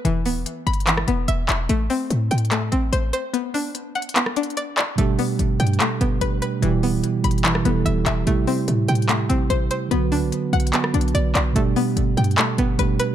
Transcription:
0.05 808-style bass E1, synth pluck E3, closed hi-hat
0.26 808-style bass D1, synth pluck B3, open hi-hat
0.36 808-style bass E1
0.46 closed hi-hat
0.67 808-style bass G1, synth pluck B5, closed hi-hat
0.73 closed hi-hat
0.80 closed hi-hat
0.87 synth pluck E3, clap, closed hi-hat
0.97 cross-stick
1.08 808-style bass E1, synth pluck B3, closed hi-hat
1.28 808-style bass E1, synth pluck E5, closed hi-hat
1.49 808-style bass E1, synth pluck E5, clap, closed hi-hat
1.69 808-style bass A1, synth pluck A3, closed hi-hat
1.90 synth pluck C4, open hi-hat
2.10 808-style bass A2, closed hi-hat
2.31 808-style bass A2, synth pluck G5, closed hi-hat
2.38 closed hi-hat
2.45 closed hi-hat
2.51 synth pluck A3, clap, closed hi-hat
2.72 808-style bass A1, synth pluck C4, closed hi-hat
2.92 808-style bass A1, synth pluck C5, closed hi-hat
3.13 synth pluck C5, closed hi-hat
3.33 synth pluck B3, closed hi-hat
3.54 synth pluck D4, open hi-hat
3.75 closed hi-hat
3.95 synth pluck F#5, closed hi-hat
4.02 closed hi-hat
4.09 closed hi-hat
4.16 synth pluck B3, clap, closed hi-hat
4.26 cross-stick
4.36 synth pluck D4, closed hi-hat
4.43 closed hi-hat
4.50 closed hi-hat
4.57 synth pluck D5, closed hi-hat
4.77 synth pluck D5, clap, closed hi-hat
4.96 808-style bass G1, tine electric piano B2 G3 A3 D4, synth pluck A3, closed hi-hat
5.00 tine electric piano G4
5.19 synth pluck B3, open hi-hat
5.39 808-style bass G1, closed hi-hat
5.60 808-style bass G2, synth pluck G5, closed hi-hat
5.67 closed hi-hat
5.73 closed hi-hat
5.80 synth pluck A3, clap, closed hi-hat
6.01 808-style bass G1, synth pluck B3, closed hi-hat
6.20 808-style bass G1, tine electric piano B2 G3 A3 D4 G4, synth pluck B4, closed hi-hat
6.42 synth pluck B4, closed hi-hat
6.60 808-style bass E1, tine electric piano B2 E3 G3 E4, synth pluck E3, closed hi-hat
6.65 tine electric piano G4
6.83 808-style bass D1, synth pluck B3, open hi-hat
6.93 808-style bass E1
7.04 closed hi-hat
7.24 808-style bass G1, synth pluck B5, closed hi-hat
7.31 closed hi-hat
7.38 closed hi-hat
7.45 synth pluck E3, clap, closed hi-hat
7.55 cross-stick
7.64 808-style bass E1, tine electric piano B2 E3 G3 E4 A4, synth pluck B3, closed hi-hat
7.86 808-style bass E1, synth pluck E5, closed hi-hat
8.06 808-style bass E1, synth pluck E5, clap, closed hi-hat
8.25 808-style bass A1, tine electric piano C3 G3 A3 E4, synth pluck A3, closed hi-hat
8.29 tine electric piano G4
8.47 synth pluck C4, open hi-hat
8.68 808-style bass A2, closed hi-hat
8.88 808-style bass A2, synth pluck G5, closed hi-hat
8.95 closed hi-hat
9.02 closed hi-hat
9.09 synth pluck A3, clap, closed hi-hat
9.29 808-style bass A1, synth pluck C4, closed hi-hat
9.50 808-style bass A1, synth pluck C5, closed hi-hat
9.71 synth pluck C5, closed hi-hat
9.89 808-style bass B1, tine electric piano D3 F#3 B3 F#4, synth pluck B3, closed hi-hat
9.93 tine electric piano B4
10.12 808-style bass D2, synth pluck D4, open hi-hat
10.22 808-style bass B1
10.32 closed hi-hat
10.53 808-style bass B1, synth pluck F#5, closed hi-hat
10.60 closed hi-hat
10.67 closed hi-hat
10.73 synth pluck B3, clap, closed hi-hat
10.84 cross-stick
10.94 808-style bass B1, synth pluck D4, closed hi-hat
11.01 closed hi-hat
11.08 closed hi-hat
11.14 808-style bass B1, synth pluck D5, closed hi-hat
11.35 808-style bass B1, synth pluck D5, clap, closed hi-hat
11.53 808-style bass G1, tine electric piano B2 G3 A3 D4, synth pluck A3, closed hi-hat
11.58 tine electric piano G4
11.76 synth pluck B3, open hi-hat
11.97 808-style bass G1, closed hi-hat
12.17 808-style bass G2, synth pluck G5, closed hi-hat
12.24 closed hi-hat
12.31 closed hi-hat
12.38 synth pluck A3, clap, closed hi-hat
12.58 808-style bass G1, synth pluck B3, closed hi-hat
12.78 808-style bass G1, tine electric piano B2 G3 A3 D4 G4, synth pluck B4, closed hi-hat
13.00 synth pluck B4, closed hi-hat

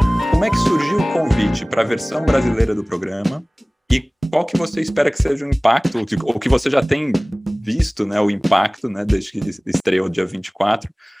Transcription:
Already playing: tonewheel organ D3 A#3 C4
0.01 slap bass A#1, tonewheel organ G3, flute C6, muted clean electric guitar stroke, kick, closed hi-hat, muted conga
0.19 clean electric guitar C4 D4 A#4, flute A#5
0.33 muted clean electric guitar stroke, kick, closed hi-hat
0.46 flute C6
0.52 slap bass A#1, muted clean electric guitar stroke
0.65 snare, clap, closed hi-hat, high conga
0.84 muted clean electric guitar stroke
0.98 clean electric guitar C4 D4 A#4, flute G#5, closed hi-hat, low conga
1.17 muted clean electric guitar stroke
1.30 slap bass A#1, clean electric guitar C4 D4 G#4, kick, snare, crash
2.28 slap bass A#1, clean electric guitar C4 D4 G#4, kick, snare, crash
2.59 kick, closed hi-hat, muted conga
2.93 closed hi-hat
3.24 snare, closed hi-hat, high conga
3.58 closed hi-hat
3.90 kick, closed hi-hat, muted conga
4.23 closed hi-hat, muted conga, low conga
4.55 snare, closed hi-hat, high conga
4.73 high conga
4.87 closed hi-hat, high conga
5.19 kick, closed hi-hat, muted conga
5.52 kick, closed hi-hat
5.84 snare, closed hi-hat, high conga
6.17 closed hi-hat, low conga
6.49 kick, closed hi-hat, muted conga
6.82 closed hi-hat, muted conga, low conga
7.14 snare, closed hi-hat, high conga
7.32 high conga
7.46 closed hi-hat, high conga
7.78 kick, closed hi-hat, muted conga
8.13 closed hi-hat
8.44 snare, closed hi-hat, high conga
8.78 closed hi-hat
9.09 kick, closed hi-hat, muted conga
9.42 closed hi-hat, muted conga, low conga
9.74 snare, closed hi-hat, high conga

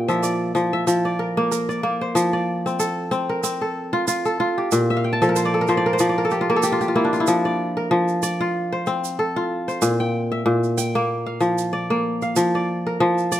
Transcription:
Already playing: kora A#2 C4 F4 G4 G5
0.08 kora F3 E5, shaker
0.23 kora D5, shaker
0.55 kora F3, shaker
0.73 kora E5
0.87 kora F3, shaker
1.05 kora D5
1.19 kora A#4
1.37 kora A#3
1.51 kora A#4, shaker
1.69 kora D5, shaker
1.83 kora A#3
2.01 kora C5
2.15 kora F3, shaker
2.33 kora D5
2.66 kora C4, shaker
2.79 kora A4, shaker
3.11 kora C4, shaker
3.29 kora A#4
3.43 kora C4, shaker
3.61 kora A4
3.93 kora F4
4.08 kora F4, shaker
4.25 kora A4, shaker
4.40 kora F4
4.58 kora G4
4.72 kora A#2, shaker
4.90 kora E5
4.97 kora F5
5.04 kora G5
5.13 kora A5
5.22 kora F3 A4, shaker
5.29 kora A#4
5.36 kora C5, shaker
5.45 kora D5
5.54 kora A4
5.61 kora A#4
5.67 kora F3 C5, shaker
5.77 kora D5
5.86 kora A#4
5.93 kora C5
5.99 kora F3 D5, shaker
6.09 kora D5
6.18 kora A#4
6.25 kora A4
6.30 kora G4, shaker
6.41 kora F4
6.50 kora A#3 A#4
6.56 kora A4
6.63 kora G4, shaker
6.72 kora F4
6.81 kora G4, shaker
6.88 kora F4
6.95 kora A#3 E4
7.05 kora D4
7.13 kora F4, shaker
7.20 kora E4
7.27 kora F3, shaker
7.45 kora D5
7.77 kora A#4
7.91 kora F3
8.08 shaker
8.23 kora D5, shaker
8.41 kora F4
8.72 kora C5
8.86 kora C4, shaker
9.04 shaker
9.19 kora A4
9.36 kora F4
9.68 kora C5, shaker
9.82 kora A#2, shaker
10.00 kora G5
10.32 kora E5
10.46 kora A#2
10.64 shaker
10.78 kora G5, shaker
10.95 kora A#3
11.26 kora F5
11.40 kora F3, shaker
11.58 shaker
11.73 kora D5
11.90 kora A#3
12.22 kora F5, shaker
12.36 kora F3, shaker
12.55 kora D5
12.87 kora A#4
13.00 kora F3
13.18 shaker
13.32 kora D5, shaker

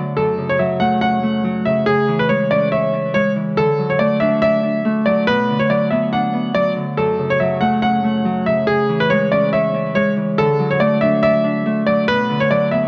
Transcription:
Already playing: harp D3 A3 B3 D4
0.17 harp F#2, grand piano A4
0.38 harp C#3
0.49 grand piano C#5
0.59 harp F#3, grand piano E5
0.80 harp A3, grand piano F#5
1.01 harp C#4, grand piano F#5
1.23 harp A3
1.44 harp F#3
1.65 harp C#3, grand piano E5
1.86 harp C#3, grand piano G#4
2.08 harp E3
2.19 grand piano B4
2.29 harp G#3, grand piano C#5
2.50 harp C#4, grand piano D5
2.72 harp C#5, grand piano E5
2.93 harp C#4
3.14 harp G#3, grand piano C#5
3.36 harp E3
3.57 harp D3, grand piano A4
3.78 harp F#3
3.90 grand piano C#5
3.99 harp A3, grand piano D5
4.20 harp D4, grand piano E5
4.42 harp D5, grand piano E5
4.63 harp D4
4.85 harp A3
5.06 harp F#3, grand piano D5
5.27 harp B2, grand piano B4
5.48 harp D3
5.59 grand piano C#5
5.70 harp F#3, grand piano D5
5.90 harp B3, grand piano E5
6.13 harp D4, grand piano F#5
6.33 harp B3
6.54 harp F#3, grand piano D5
6.76 harp D3
6.97 harp F#2, grand piano A4
7.19 harp C#3
7.30 grand piano C#5
7.40 harp F#3, grand piano E5
7.61 harp A3, grand piano F#5
7.82 harp C#4, grand piano F#5
8.04 harp A3
8.25 harp F#3
8.46 harp C#3, grand piano E5
8.67 harp C#3, grand piano G#4
8.89 harp E3
9.00 grand piano B4
9.10 harp G#3, grand piano C#5
9.31 harp C#4, grand piano D5
9.53 harp C#5, grand piano E5
9.74 harp C#4
9.95 harp G#3, grand piano C#5
10.17 harp E3
10.38 harp D3, grand piano A4
10.59 harp F#3
10.71 grand piano C#5
10.80 harp A3, grand piano D5
11.01 harp D4, grand piano E5
11.23 harp D5, grand piano E5
11.44 harp D4
11.66 harp A3
11.87 harp F#3, grand piano D5
12.08 harp B2, grand piano B4
12.29 harp D3
12.40 grand piano C#5
12.51 harp F#3, grand piano D5
12.71 harp B3, grand piano E5

